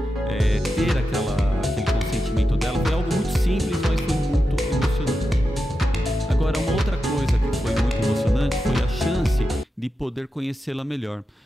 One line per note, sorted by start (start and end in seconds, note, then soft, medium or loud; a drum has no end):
0.00 0.38 A1 medium
0.00 0.42 G#4 medium
0.04 0.10 A4 medium
0.15 0.37 B3 medium
0.15 0.37 C#4 medium
0.15 0.37 G#4 medium
0.15 0.28 C#5 medium
0.29 0.39 G#4 loud
0.40 0.71 F#1 loud
0.40 0.48 A3 medium
0.40 0.48 E4 medium
0.40 0.52 F#4 loud
0.40 0.48 G#4 medium
0.40 0.64 A4 loud
0.40 kick loud
0.40 crash loud
0.40 high conga medium
0.40 maracas soft
0.53 0.59 F#4 medium
0.53 high conga loud
0.64 0.77 A4 medium
0.64 1.16 B4 loud
0.64 finger snap medium
0.64 open hi-hat medium
0.64 muted conga medium
0.64 maracas loud
0.78 0.86 F#1 medium
0.78 0.84 A3 medium
0.78 0.88 E4 loud
0.78 0.84 E4 medium
0.78 0.84 G#4 loud
0.78 mid tom medium
0.78 low conga loud
0.78 maracas medium
0.89 kick loud
0.89 clap loud
0.89 mid tom medium
0.89 maracas soft
1.03 muted conga soft
1.14 1.21 A3 loud
1.14 1.21 E4 medium
1.14 1.21 G#4 loud
1.14 1.65 C#5 loud
1.14 1.26 F#5 loud
1.14 open hi-hat loud
1.14 high conga medium
1.14 maracas loud
1.27 1.57 F#1 loud
1.27 maracas medium
1.38 finger snap medium
1.38 kick loud
1.38 mid tom medium
1.38 muted conga medium
1.38 low conga loud
1.38 maracas soft
1.52 1.62 A3 medium
1.52 1.62 E4 medium
1.52 1.62 F#4 medium
1.52 1.62 G#4 medium
1.63 1.72 C#2 medium
1.63 1.70 F#4 medium
1.63 1.74 E5 loud
1.63 open hi-hat loud
1.63 high conga medium
1.63 maracas medium
1.76 1.87 F#5 medium
1.76 muted conga soft
1.76 high conga medium
1.76 low conga loud
1.76 maracas medium
1.87 1.95 A3 loud
1.87 1.95 E4 medium
1.87 2.00 F#4 loud
1.87 1.95 G#4 loud
1.87 2.34 E5 loud
1.87 kick loud
1.87 clap loud
1.87 maracas soft
2.01 2.31 F#1 medium
2.01 2.07 F#4 medium
2.01 finger snap medium
2.01 low conga loud
2.12 2.25 A4 medium
2.12 open hi-hat loud
2.12 muted conga medium
2.12 maracas loud
2.25 2.36 E4 loud
2.25 maracas medium
2.36 2.68 F#1 loud
2.36 2.44 A3 medium
2.36 2.44 E4 medium
2.36 2.44 G#4 medium
2.36 2.76 C#5 loud
2.36 kick loud
2.36 high conga medium
2.36 maracas soft
2.50 high conga loud
2.61 2.73 F#5 loud
2.61 finger snap loud
2.61 open hi-hat loud
2.61 muted conga medium
2.61 maracas medium
2.75 2.82 F#1 medium
2.75 2.81 A3 medium
2.75 2.81 E4 medium
2.75 2.81 G#4 loud
2.75 3.12 B4 loud
2.75 mid tom medium
2.75 low conga loud
2.75 maracas soft
2.86 kick loud
2.86 clap loud
2.86 mid tom medium
2.86 maracas soft
2.99 3.10 F#4 medium
2.99 muted conga soft
3.11 3.18 A3 loud
3.11 3.18 E4 medium
3.11 3.18 F#4 medium
3.11 3.18 G#4 loud
3.11 3.33 A4 medium
3.11 open hi-hat medium
3.11 high conga loud
3.11 maracas loud
3.24 3.54 F#1 loud
3.24 3.35 F#5 medium
3.24 maracas medium
3.35 3.47 F#4 loud
3.35 3.81 A4 loud
3.35 finger snap medium
3.35 kick loud
3.35 muted conga medium
3.35 maracas soft
3.49 3.59 A3 medium
3.49 3.59 E4 medium
3.49 3.55 F#4 medium
3.49 3.59 G#4 medium
3.59 3.69 C#2 medium
3.59 3.73 A4 medium
3.59 open hi-hat medium
3.59 high conga medium
3.59 low conga loud
3.59 maracas loud
3.73 3.83 E4 loud
3.73 clap soft
3.73 open hi-hat medium
3.73 muted conga soft
3.73 low conga loud
3.73 maracas medium
3.84 3.92 A3 loud
3.84 3.92 E4 medium
3.84 3.92 G#4 loud
3.84 4.35 B4 loud
3.84 kick loud
3.84 clap loud
3.84 high conga medium
3.84 maracas soft
3.98 4.28 F#1 medium
3.98 finger snap loud
4.09 4.21 F#5 loud
4.09 open hi-hat loud
4.09 muted conga medium
4.09 high conga loud
4.09 low conga loud
4.09 maracas loud
4.23 maracas medium
4.33 4.65 A1 loud
4.33 4.41 B3 medium
4.33 4.41 C#4 medium
4.33 4.41 G#4 medium
4.33 4.59 C#5 loud
4.33 kick loud
4.33 high conga medium
4.33 maracas soft
4.47 4.57 A4 medium
4.47 high conga loud
4.58 4.65 A4 medium
4.58 5.09 B4 loud
4.58 finger snap loud
4.58 open hi-hat medium
4.58 muted conga medium
4.58 maracas medium
4.72 4.79 A1 medium
4.72 4.78 B3 medium
4.72 4.78 C#4 medium
4.72 4.78 G#4 loud
4.72 4.82 A5 medium
4.72 mid tom medium
4.72 low conga loud
4.72 maracas medium
4.83 4.95 A4 loud
4.83 kick loud
4.83 clap loud
4.83 mid tom medium
4.83 maracas soft
4.95 5.02 A4 medium
4.95 muted conga soft
5.07 5.15 B3 loud
5.07 5.15 C#4 medium
5.07 5.15 G#4 loud
5.07 5.80 C#5 loud
5.07 5.20 C#5 medium
5.07 open hi-hat loud
5.07 high conga loud
5.07 maracas loud
5.21 5.51 A1 loud
5.21 5.31 G#4 loud
5.21 maracas medium
5.31 finger snap medium
5.31 kick loud
5.31 mid tom medium
5.31 muted conga medium
5.31 low conga medium
5.31 maracas soft
5.45 5.55 B3 medium
5.45 5.55 C#4 medium
5.45 5.55 G#4 medium
5.56 5.66 E1 medium
5.56 5.69 A5 loud
5.56 open hi-hat medium
5.56 high conga medium
5.56 maracas loud
5.69 muted conga soft
5.69 high conga medium
5.69 low conga loud
5.69 maracas medium
5.81 5.88 B3 loud
5.81 5.88 C#4 medium
5.81 5.88 G#4 loud
5.81 6.07 C#5 loud
5.81 kick loud
5.81 clap loud
5.81 maracas soft
5.94 6.25 A1 medium
5.94 6.05 A4 medium
5.94 finger snap loud
5.94 low conga medium
6.06 6.13 A4 medium
6.06 7.00 E5 loud
6.06 open hi-hat medium
6.06 muted conga soft
6.06 maracas medium
6.19 6.30 A5 medium
6.19 maracas medium
6.30 6.61 A1 loud
6.30 6.38 B3 medium
6.30 6.38 C#4 medium
6.30 6.38 G#4 medium
6.30 6.42 A4 loud
6.30 kick loud
6.30 high conga medium
6.30 maracas soft
6.43 6.50 A4 medium
6.43 high conga loud
6.54 6.68 C#5 medium
6.54 finger snap loud
6.54 open hi-hat medium
6.54 muted conga medium
6.54 maracas medium
6.67 6.76 A1 medium
6.67 6.74 B3 medium
6.67 6.74 C#4 medium
6.67 6.78 G#4 loud
6.67 6.74 G#4 loud
6.67 mid tom medium
6.67 low conga loud
6.67 maracas medium
6.79 kick loud
6.79 clap loud
6.79 mid tom medium
6.79 maracas soft
6.92 muted conga soft
7.03 7.11 B3 medium
7.03 7.11 C#4 medium
7.03 7.11 G#4 loud
7.03 7.16 A5 loud
7.03 open hi-hat medium
7.03 high conga medium
7.03 maracas loud
7.17 7.47 A1 loud
7.17 maracas medium
7.28 finger snap medium
7.28 kick loud
7.28 muted conga soft
7.28 maracas soft
7.42 7.52 B3 medium
7.42 7.52 C#4 medium
7.42 7.52 G#4 medium
7.42 7.52 A4 medium
7.53 7.93 A1 loud
7.53 7.65 E5 medium
7.53 open hi-hat medium
7.53 high conga medium
7.53 low conga loud
7.53 maracas loud
7.66 7.77 C#5 loud
7.66 clap soft
7.66 open hi-hat medium
7.66 muted conga soft
7.66 low conga loud
7.66 maracas medium
7.78 7.85 B3 medium
7.78 7.85 C#4 medium
7.78 7.85 G#4 loud
7.78 8.24 A4 loud
7.78 7.90 G#5 medium
7.78 kick loud
7.78 clap loud
7.78 high conga medium
7.78 maracas soft
7.91 8.21 A2 medium
7.91 8.01 C#5 medium
7.91 finger snap loud
8.02 8.24 B3 medium
8.02 8.24 C#4 medium
8.02 8.24 G#4 medium
8.02 8.15 G#5 medium
8.02 open hi-hat medium
8.02 muted conga soft
8.02 high conga loud
8.02 low conga loud
8.02 maracas medium
8.16 8.26 C#5 loud
8.16 maracas medium
8.26 8.58 F#1 loud
8.26 8.34 A3 medium
8.26 8.34 E4 medium
8.26 8.34 G#4 medium
8.26 8.53 B4 loud
8.26 kick loud
8.26 high conga medium
8.26 maracas soft
8.40 djembe slap loud
8.40 high conga loud
8.40 djembe tone loud
8.51 9.02 C#5 loud
8.51 8.64 F#5 loud
8.51 finger snap medium
8.51 open hi-hat medium
8.51 muted conga medium
8.51 maracas loud
8.65 8.73 F#1 medium
8.65 8.71 A3 medium
8.65 8.71 E4 medium
8.65 8.71 G#4 loud
8.65 mid tom medium
8.65 djembe tone medium
8.65 low conga loud
8.65 maracas medium
8.76 kick loud
8.76 clap loud
8.76 mid tom medium
8.76 djembe bass medium
8.76 maracas soft
8.89 9.00 F#4 medium
8.89 muted conga soft
8.89 djembe tone medium
9.01 9.08 A3 loud
9.01 9.08 E4 medium
9.01 9.08 F#4 medium
9.01 9.08 G#4 loud
9.01 9.51 E5 loud
9.01 open hi-hat medium
9.01 high conga medium
9.01 djembe bass medium
9.01 maracas medium
9.14 9.44 F#1 loud
9.14 9.25 F#5 medium
9.14 djembe slap medium
9.14 djembe tone medium
9.14 maracas soft
9.24 9.37 F#4 loud
9.24 finger snap medium
9.24 kick loud
9.24 mid tom medium
9.24 muted conga soft
9.24 low conga medium
9.24 maracas soft
9.38 9.49 A3 medium
9.38 9.49 E4 medium
9.38 9.45 F#4 medium
9.38 9.49 G#4 medium
9.38 djembe tone medium
9.50 9.59 C#2 medium
9.50 9.63 A4 medium
9.50 9.63 F#5 loud
9.50 open hi-hat medium
9.50 djembe slap loud
9.50 high conga medium
9.50 maracas medium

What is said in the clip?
é, ter aquela, aquele consentimento dela foi algo muito simples, mas foi muito emocionante. Agora, uma outra coisa que foi muito emocionante foi a chance de poder conhecê-la melhor.